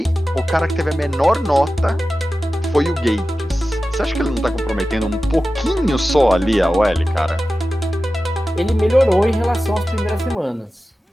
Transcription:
<<
  \new Staff \with { instrumentName = "Synth pluck" } { \time 4/4 \key e \minor \tempo 4 = 139 e'16 g'16 b'16 e''16 b'16 g'16 e'16 g'16 e'16 g'16 b'16 e''16 b'16 g'16 e'16 g'16 | e'16 g'16 b'16 e''16 b'16 g'16 e'16 g'16 e'16 g'16 b'16 e''16 b'16 g'16 e'16 g'16 | cis'16 e'16 a'16 cis''16 a'16 e'16 cis'16 e'16 cis'16 e'16 a'16 cis''16 a'16 e'16 cis'16 e'16 | cis'16 e'16 a'16 cis''16 a'16 e'16 cis'16 e'16 cis'16 e'16 cis'16 cis'16 cis'16 cis'16 cis'16 cis''16 |
e'16 g'16 b'16 e''16 b'16 g'16 e'16 g'16 e'16 g'16 b'16 e''16 b'16 g'16 e'16 g'16 | e'16 g'16 b'16 e''16 b'16 g'16 e'16 g'16 e'16 g'16 b'16 e''16 b'16 g'16 e'16 g'16 | }
  \new Staff \with { instrumentName = "Analog synth bass" } { \clef bass \time 4/4 \key e \minor e,1 | e,1 | a,,1 | a,,1 |
e,1 | e,1 | }
  \new DrumStaff \with { instrumentName = "Drums" } \drummode { \time 4/4 hh16 hh16 hh16 hh16 hh16 hh16 hh16 hh16 hh16 hh16 hh16 hh16 hh16 hh16 hh16 hh16 | hh16 hh16 hh16 hh16 hh16 hh16 hh16 hh16 hh16 hh16 hh16 hh16 hh16 hh16 hh16 hh16 | hh16 hh16 hh16 hh16 hh16 hh16 hh16 hh16 hh16 hh16 hh16 hh16 hh16 hh16 hh16 hh16 | hh16 hh16 hh16 hh16 hh16 hh16 hh16 hh16 hh16 hh16 hh16 hh16 hh16 hh16 hh16 hh16 |
hh16 hh16 hh16 hh16 hh16 hh16 hh16 hh16 hh16 hh16 hh16 hh16 hh16 hh16 hh16 hh16 | hh16 hh16 hh16 hh16 hh16 hh16 hh16 hh16 hh16 hh16 hh16 hh16 hh16 hh16 hh16 hh16 | }
>>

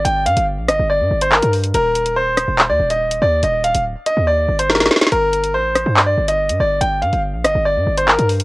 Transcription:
<<
  \new Staff \with { instrumentName = "Grand piano" } { \time 4/4 \key g \minor \tempo 4 = 142 g''8 f''8 r8 ees''8 d''8. c''16 bes'8 r8 | bes'4 c''4~ c''16 d''8 ees''8. d''8 | ees''8 f''8 r8 ees''8 d''8. c''16 bes'8 r8 | bes'4 c''4~ c''16 d''8 ees''8. d''8 |
g''8 f''8 r8 ees''8 d''8. c''16 bes'8 r8 | }
  \new Staff \with { instrumentName = "808-style bass" } { \clef bass \time 4/4 \key g \minor g,,8 g,16 g,,8 bes,,16 g,,16 g,,8 g,16 g,,8. g,8. | ees,,4.~ ees,,16 ees,,8 ees,16 ees,,4 ees,8 | ees,,8. d,,8 r8 ees,8. g,,4 r8 | g,,4 a,,8. g,8. g,,8. g,16 g,,8 |
g,,8 g,16 g,,8 bes,,16 g,,16 g,,8 g,16 g,,8. g,8. | }
  \new DrumStaff \with { instrumentName = "Drums" } \drummode { \time 4/4 hh8 hh16 hh16 r8 <hh ss>8 r8. hh16 hc16 hh16 hho16 hh16 | hh8 hh16 hh16 r8 <hh ss>8 hc8. hh16 r16 hh8. | hh8 hh16 hh16 r8 hh8 r8. hh16 sn32 sn32 <hh sn>32 sn32 sn32 sn32 <hh sn>32 sn32 | hh8 hh16 hh16 r8 <hh ss>8 hc8. hh16 r16 hh8. |
hh8 hh16 hh16 r8 <hh ss>8 r8. hh16 hc16 hh16 hho16 hh16 | }
>>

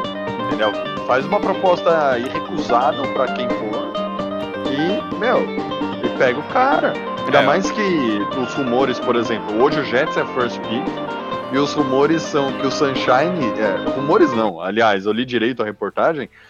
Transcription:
<<
  \new Staff \with { instrumentName = "Clean electric guitar" } { \time 9/8 \key g \minor \tempo 4. = 87 d''16 ees''16 bes'16 c''16 d''16 g''16 ees''16 d''16 c''16 d''16 bes'16 a'16 g'16 c''16 bes'16 d''16 c''16 bes'16 | c''16 ees''16 c''16 d''16 c''16 f''16 ees''16 d''16 c''16 ees''16 f''16 ees''16 c''16 a'16 d''16 c''16 ees''16 c''16 | d''16 ees''16 bes'16 c''16 d''16 g''16 ees''16 d''16 c''16 d''16 bes'16 a'16 g'16 c''16 bes'16 d''16 c''16 bes'16 | d''16 bes'16 c''16 g'16 bes'16 d''16 bes'16 c''16 c''16 d''16 c''16 d''16 c''16 c''16 bes'16 c''16 d''16 c''16 |
d''16 f''16 f''16 d''16 c''16 d''16 ees''16 d''16 c''16 a'16 bes'16 c''16 ees''16 c''16 f''16 c''16 bes'16 a'16 | d''16 bes'16 c''16 g'16 bes'16 d''16 bes'16 c''16 c''16 d''16 c''16 d''16 c''16 c''16 bes'16 c''16 d''16 c''16 | d''16 ees''16 ees''16 d''16 c''16 d''16 ees''16 d''16 c''16 aes'16 bes'16 c''16 ees''16 c''16 ees''16 c''16 bes'16 aes'16 | }
  \new Staff \with { instrumentName = "Clean electric guitar" } { \time 9/8 \key g \minor << { r4 d'8 g'8 ees'8 c'16 d'16 ees'4. | r4 ees'8 bes'8 r4 ees'8 a'8 f'8 | r4 d'8 g'16 bes'16 r4 d'8 g'16 bes'16 f'8 | bes'8 d'16 f'4~ f'16 c'4 f'8 c'8 bes'8 |
g'8 ees'2~ ees'8 ees'4 g'8 | <g c' f' bes'>8 f'4. c'2~ c'8 | <c' d' g'>2 c'4. c'8 aes'8 | } \\ { g,8 g2. g8 g,8 | g,8 g4. g,8 a2 | g,8 g4. g,8 g2 | g,4 g4. d4. g,8 |
f4 a4. f4. f8 | g,4 g4. d4. g,8 | r4 aes4. ees4. aes,8 | } >> }
  \new Staff \with { instrumentName = "Overdriven electric guitar" } { \clef bass \time 9/8 \key g \minor r1 r8 | r1 r8 | r1 r8 | <g, d g bes d'>4. <g, d g bes d'>2. |
<f, c ees a ees'>4. <f, c ees a ees'>2. | <g, d g bes d'>4. <g, d g bes d'>2. | <aes, ees aes c' ees'>4. <aes, ees aes c' ees'>2. | }
  \new Staff \with { instrumentName = "Fingered electric bass" } { \clef bass \time 9/8 \key g \minor g,8. g,4 d,16 r16 g,16 g8 bes,,8 g,16 r16 g8 | g,8. g,4 bes,16 g,16 g,16 g8 c,8 g,16 r16 g8 | g,8. g,4 f,16 g,16 g,16 g8 d,8 g,16 r16 g8 | g,8 bes,16 r16 d,8 r8 bes,8 g,16 g,8 r16 g,8 r16 c,16 |
f,16 ees,8. f,16 r16 a,8 f,4~ f,16 f,8 r16 f,8 | g,8 bes,16 r16 d,8 r8 bes,8 g,16 g,8 r16 g,8 r16 d,16 | aes,16 g,8. aes,16 r16 c8 aes,4~ aes,16 aes,8 r16 aes,8 | }
  \new DrumStaff \with { instrumentName = "Drums" } \drummode { \time 9/8 <hh bd>8 <hh bd>8 <hh sn>8 <hh sn>8 <hh bd>8 hh8 <hh sn>8 <hh sn>8 hh8 | <hh bd>8 <hh bd>8 <hh sn>8 hh8 <hh bd sn>8 hh8 <hh sn>8 hh8 hh8 | <hh bd>8 <hh bd>8 <hh sn>8 sn8 <bd sn>8 sn8 sn16 bd16 sn16 tomfh16 sn16 sn16 | <hh bd>8 <hh bd>8 <hh sn>8 hh8 <hh bd>8 hh8 <hh sn>8 hh8 hh8 |
<hh bd>8 <hh bd>8 <hh sn>8 hh8 <hh bd>8 hh8 <hh sn>8 hh8 hh8 | <hh bd>8 <hh bd>8 <hh sn>8 hh8 <hh bd>8 hh8 <hh sn>8 <hh sn>8 hh8 | <hh bd>8 <hh bd>8 <hh sn>8 hh8 <hh bd>8 hh8 <hh sn>8 hh8 hh8 | }
>>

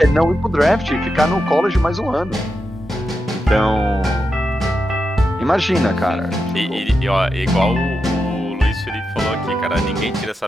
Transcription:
<<
  \new Staff \with { instrumentName = "Clean electric guitar" } { \time 3/4 \key f \lydian \tempo 4 = 105 c''8 r4 a'16 c''16 d''8 d''8~ | d''2~ d''8 r8 | <bes' g''>8 <bes' g''>8 <bes' g''>8 <g' e''>8 <g' e''>8 <g' e''>8 | a'2 r4 |
r4 r16 c'''16 a''4. | a''8 g''8 e''16 d''16 b'4 r8 | }
  \new Staff \with { instrumentName = "Steel-string acoustic guitar" } { \time 3/4 \key f \lydian << { r4 <f a c' f'>8 <c' f'>8 <f a c' f'>8 <c' f'>8 | r2. | r2. | r4 <f a c' f'>8 <c' f'>8 <f a c' f'>8 <c' f'>8 |
r4 <f a c' f'>8 <c' f'>8 <f a c' f'>8 <c' f'>8 | r4 <d g b g'>8 <b g'>8 <d g b g'>8 <b g'>8 | } \\ { f,2 r4 | g,4 a,4 b,4 | c4 a,4 g,4 | f,2 r4 |
c2 r4 | g,2 r4 | } >> }
  \new Staff \with { instrumentName = "Upright bass" } { \clef bass \time 3/4 \key f \lydian f,,2. | g,,2. | c,2. | f,2. |
c,2. | g,4 e,4 d,4 | }
  \new DrumStaff \with { instrumentName = "Drums" } \drummode { \time 3/4 <hh bd>4 <hh sn>4 <hh sn>4 | <hh bd>4 <hh sn>4 \tuplet 3/2 { sn8 sn8 sn8 } | <hh bd>4 <hh sn>4 <hh sn>4 | <hh bd>4 <hh sn>4 <hh sn>4 |
<hh bd>4 <hh sn>4 <hh sn>4 | <hh bd>4 <hh sn>4 \tuplet 3/2 { sn8 sn8 sn8 } | }
>>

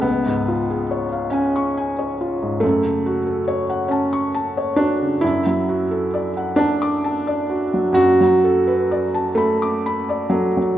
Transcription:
\new Staff \with { instrumentName = "Felt piano" } { \time 6/8 \key fis \minor \tempo 4. = 45 << { cis,16 gis,16 eis'16 gis'16 cis''16 eis''16 gis''16 cis'''16 gis''16 cis''16 eis'16 gis,16 | fis,16 cis16 fis'16 a'16 cis''16 fis''16 a''16 cis'''16 a''16 cis''16 fis'16 cis16 | \key b \dorian fis,16 fis16 fis'16 a'16 d''16 fis''16 a''16 d'''16 a''16 d''16 fis'16 fis16 | fis,16 fis16 a'16 b'16 d''16 a''16 b''16 d'''16 b''16 d''16 a'16 fis16 | } \\ { b4. cis'4. | a4. cis'8 r8 d'8 | e'4. d'4. | fis'4. a4 fis8 | } >> }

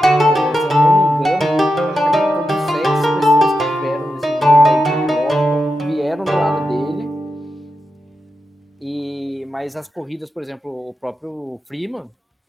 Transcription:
<<
  \new Staff \with { instrumentName = "Lute" } { \time 4/4 \key g \minor \tempo 4 = 71 fis'16 a'16 g'16 bes'16 a'8. fis'16 ees'16 g'8 d'16 ees'8 g'16 f'16 | g'16 bes'16 a'16 g'16 f'8. ees'16 d'16 ees'16 fis'16 ees'16 d'4 | <g, d bes d' g'>1 | }
  \new Staff \with { instrumentName = "Lute" } { \clef bass \time 4/4 \key g \minor d8 ees8 d4 ees8 f8 g8 ees8 | d4 c4 d8 ees8 d8 fis8 | r1 | }
>>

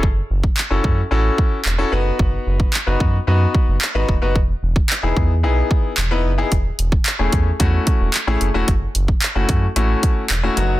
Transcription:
<<
  \new Staff \with { instrumentName = "Grand piano" } { \time 4/4 \key fis \dorian \tempo 4 = 111 r4 r16 <cis' e' fis' a'>8 r16 <cis' e' fis' a'>4 r16 <cis' e' fis' a'>16 <b dis' fis' b'>8~ | <b dis' fis' b'>4 r16 <b dis' fis' b'>8 r16 <b dis' fis' b'>4 r16 <b dis' fis' b'>16 r16 <b dis' fis' b'>16 | r4 r16 <b dis' e' gis'>8 r16 <b dis' e' gis'>4 r16 <b dis' e' b'>16 r16 <b dis' e' gis'>16 | r4 r16 <a cis' e' gis'>8 r16 <a cis' e' fis'>4 r16 <a cis' e' gis'>16 r16 <a cis' e' fis'>16 |
r4 r16 <a cis' e' fis'>8 r16 <a cis' e' fis'>4 r16 <a cis' e' fis'>16 <fis b dis' fis'>8 | }
  \new Staff \with { instrumentName = "Analog synth bass" } { \clef bass \time 4/4 \key fis \dorian fis,,8 fis,,8 r16 fis,,16 fis,8 a,,8 r8 e,,8 fis,,8 | fis,,8 fis,,8 r16 fis,,16 fis,8 fis,8 r16 fis,,16 r16 gis,,16 e,,16 fis,,16 | e,,8 e,,8 r16 e,,16 e,8 b,,8 r8 e,,8 fis,,8 | e,,8 e,,8 r16 e,,16 e,8 e,8 r16 e,,16 r16 a,,16 fis,,16 e,,16 |
fis,,8 fis,,8 r16 fis,,16 fis,8 a,,8 r8 e,,8 fis,,8 | }
  \new DrumStaff \with { instrumentName = "Drums" } \drummode { \time 4/4 bd8. bd16 hc8 bd8 r8 bd8 hc4 | bd8. bd16 hc8 bd8 r8 bd8 hc8 bd8 | bd8. bd16 hc8 bd8 r8 bd8 hc4 | <hh bd>8 hh16 bd16 <hc hh>8 <hh bd>8 <hh bd>8 <hh bd>8 <hc hh>8 hh8 |
<hh bd>8 hh16 bd16 <hc hh>8 <hh bd>8 hh8 <hh bd>8 <hc hh>8 hh8 | }
>>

